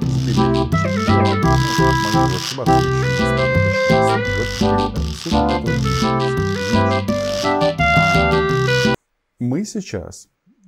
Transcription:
0.01 upright bass C2, high conga, low conga, long guiro
0.37 accordion C4 E4 G4, high conga, short guiro
0.54 short guiro
0.72 upright bass G2, clarinet E5, high conga, low conga, long guiro
0.85 clarinet C5
0.97 clarinet A4
1.07 upright bass G2, accordion C4 E4 G4, clarinet E5, high conga, short guiro
1.20 clarinet C5
1.25 short guiro
1.32 clarinet A4
1.43 upright bass C2, accordion C4 E4 G4, clarinet E4, low conga, long guiro
1.78 upright bass C2, accordion C4 E4 G4, low conga, long guiro
2.13 upright bass C2, accordion C4 E4 G4, low conga, long guiro
2.66 upright bass C2, accordion C4 E4 G4, clarinet G4, low conga, long guiro
2.84 upright bass C2, high conga, long guiro
3.03 clarinet B4
3.19 upright bass C2, accordion C4 E4 G4, high conga, short guiro
3.37 clarinet C5, short guiro
3.54 upright bass G2, high conga, low conga, long guiro
3.73 clarinet C5
3.90 upright bass A1, accordion C4 E4 G4, high conga, low conga, short guiro
4.08 clarinet B4, short guiro
4.25 upright bass G1, high conga, long guiro
4.61 upright bass G1, accordion B3 D4 G4, high conga, short guiro
4.78 short guiro
4.96 upright bass D2, high conga, low conga, long guiro
5.31 upright bass D2, accordion B3 D4 F4, high conga, short guiro
5.49 clarinet C5, short guiro
5.66 upright bass C2, clarinet B4, high conga, low conga, long guiro
5.85 clarinet A4
6.02 upright bass C2, accordion C4 E4 G4, high conga, short guiro
6.20 clarinet G4, short guiro
6.37 upright bass G2, high conga, low conga, long guiro
6.56 clarinet B4
6.73 upright bass G2, accordion C4 E4 G4, high conga, short guiro
6.91 clarinet C5, short guiro
7.08 upright bass G1, clarinet D5, high conga, long guiro
7.43 upright bass G1, accordion B3 D4 G4, clarinet E5, short guiro
7.61 clarinet D5, low conga, short guiro
7.78 upright bass D2, clarinet F5, low conga, long guiro
7.97 low conga
8.14 upright bass D2, accordion B3 D4 G4, low conga, short guiro
8.31 clarinet G4, low conga, short guiro
8.49 upright bass C2, high conga, low conga, long guiro
8.67 clarinet B4
8.85 upright bass C2, accordion C4 E4 G4, high conga, short guiro

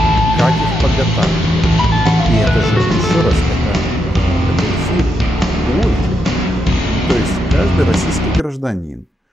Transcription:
Already playing: fingered electric bass A1, overdriven electric guitar A2
0.00 overdriven electric guitar E3 A3, lead electric guitar A5
0.17 overdriven electric guitar A2 E3, distorted electric guitar A3, kick, crash
0.37 fingered electric bass A1, overdriven electric guitar A2 E3, distorted electric guitar A3, snare, crash
0.58 fingered electric bass A1, overdriven electric guitar A2 E3, distorted electric guitar A3, crash
0.71 snare
0.80 fingered electric bass A1, overdriven electric guitar A2 E3 A3, kick, crash
1.00 fingered electric bass A1, overdriven electric guitar A2 E3, distorted electric guitar A3, crash
1.22 fingered electric bass E1, overdriven electric guitar A2 E3, distorted electric guitar A3, snare, crash
1.43 fingered electric bass E1, overdriven electric guitar A2 E3, distorted electric guitar A3, crash
1.64 fingered electric bass A1, overdriven electric guitar A2 E3 A3, kick, crash
1.79 lead electric guitar B5
1.84 fingered electric bass A1, overdriven electric guitar A2 E3, distorted electric guitar A3, kick, crash
1.92 lead electric guitar A5
1.96 snare
2.05 fingered electric bass A1, overdriven electric guitar A2 E3, distorted electric guitar A3, lead electric guitar F#5, snare, crash
2.19 lead electric guitar F5
2.26 fingered electric bass A1, overdriven electric guitar A2 E3, distorted electric guitar A3, kick, crash
2.33 lead electric guitar E5
2.38 snare
2.47 fingered electric bass E2, overdriven electric guitar A2 E3 A3, lead electric guitar B4, kick, high tom
2.58 high tom
2.63 lead electric guitar A4
2.68 fingered electric bass A1, overdriven electric guitar A2 E3, distorted electric guitar A3, mid tom
2.77 lead electric guitar F#4, snare
2.89 fingered electric bass A1, overdriven electric guitar A2 E3, distorted electric guitar A3, lead electric guitar F4, snare
2.99 mid tom
3.04 lead electric guitar A4
3.10 fingered electric bass A1, overdriven electric guitar A2 E3, distorted electric guitar A3, snare
3.21 floor tom
3.31 fingered electric bass B0, overdriven electric guitar B1 F#2 B2, kick, crash
3.72 fingered electric bass E1, overdriven electric guitar E2 B2 E3, snare, open hi-hat
3.95 fingered electric bass B0, overdriven electric guitar B1 F#2
4.15 fingered electric bass F1, overdriven electric guitar F2 C3 F3, kick, open hi-hat
4.57 fingered electric bass B0, overdriven electric guitar B1 F#2 B2, snare, open hi-hat
4.99 muted fingered electric bass stroke, muted overdriven electric guitar stroke, kick, open hi-hat
5.20 fingered electric bass D1, overdriven electric guitar D2 A2 D3, kick
5.41 snare, open hi-hat
5.83 kick, open hi-hat
6.04 fingered electric bass B0, overdriven electric guitar B1 F#2
6.25 fingered electric bass B0, overdriven electric guitar B1 F#2 B2, snare, open hi-hat
6.46 fingered electric bass B0, overdriven electric guitar B1 F#2
6.66 fingered electric bass B0, overdriven electric guitar B1 F#2 B2, kick, crash
7.09 fingered electric bass E1, overdriven electric guitar E2 B2 E3, snare, open hi-hat
7.29 fingered electric bass B0, overdriven electric guitar B1 F#2
7.51 fingered electric bass F1, overdriven electric guitar F2 C3 F3, kick, open hi-hat
7.92 fingered electric bass B0, overdriven electric guitar B1 F#2 B2, snare, open hi-hat
8.35 fingered electric bass A1, overdriven electric guitar A2 E3 A3, kick, open hi-hat

